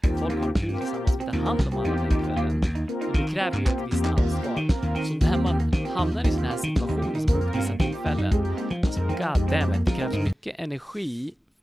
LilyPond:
<<
  \new Staff \with { instrumentName = "Analog polysynth" } { \time 4/4 \key ees \major \tempo 4 = 116 <bes c' f' g'>4 r16 <bes c' f' g'>4 r16 <bes c' f' bes'>8 r16 <bes c' f' g'>8.~ | <bes c' f' g'>8. r8. <bes c' f' bes'>8. r16 <bes c' f' bes'>16 r16 <bes c' f' g'>16 r16 <bes c' f' g'>16 r16 | <bes c' f' ges' g'>8. r16 <bes c' f' bes'>8. r16 <bes c' f' g'>8. r16 <bes c' f' g'>8. r16 | <bes c' f' g'>8. r16 <bes c' f' g'>8. r16 <bes c' f' bes'>8. r16 <bes c' f' g'>8. r16 |
<aes c' ees' g'>8. r16 <aes c' ees' bes'>8. r16 <aes c' ees' g'>8. r16 <aes c' ees' bes'>8. r16 | }
  \new Staff \with { instrumentName = "Clean electric guitar" } { \time 4/4 \key ees \major g16 r16 bes16 r8. c'16 r8 c'16 r16 bes16 r16 c'16 ees'16 r16 | ees'16 r16 f'16 r8 ees'16 r16 ees'16 r8 c'16 bes16 c'16 r8 ees'16 | g16 r16 bes16 r8. c'16 r8 c'16 r16 bes16 r16 c'16 ees'16 r16 | ees'16 r16 f'16 r8 ees'16 r16 ees'16 r8 c'16 bes16 c'16 r8 ees'16 |
aes16 r16 bes16 r8. c'16 r8 c'16 r16 bes16 r16 c'16 ees'16 r16 | }
  \new Staff \with { instrumentName = "Slap bass" } { \clef bass \time 4/4 \key ees \major ees,8 ees,8 g,8 r4 ees,8 c,8 fes,8 | ees,8 ees,8 ees,8 r8 ees8 r16 g,16 r8 fes,8 | ees,8 r16 ees16 r16 ees,16 ees8 ees,8 ees,8 ees16 r16 ees,16 fes,16 | ees,8 r16 ees16 r16 ees,16 ees8 f,8 g,8 ees16 r16 ees,16 ges,16 |
f,8 r16 f16 r16 f,16 f8 f,8 f,8 f16 r16 g,16 ges,16 | }
  \new DrumStaff \with { instrumentName = "Drums" } \drummode { \time 4/4 <hh bd>16 hh16 hh16 hh16 <bd sn>16 hh16 hh16 hh16 <hh bd>16 hh16 hh16 hh16 <bd sn>16 hh16 hh16 hh16 | <hh bd>16 hh16 hh16 hh16 <bd sn>16 hh16 hh16 hh16 <hc bd>16 hc8 hc16 <hc bd>8 hc16 hc16 | <cymc bd>16 hh16 hh16 hh16 <bd sn>16 hh16 hh16 hh16 <hh bd>16 hh16 hh16 hh16 <bd sn>16 hh16 hho16 hh16 | <hh bd>16 hh16 hh16 hh16 <bd sn>16 hh16 hh16 hh16 <hh bd>16 hh16 hh16 hh16 <bd sn>16 hh16 hho16 hh16 |
<hh bd>16 hh16 hh16 hh16 <bd sn>16 hh16 hh16 hh16 <hh bd>16 hh16 hh16 hh16 <bd sn>16 hh16 hho16 hh16 | }
>>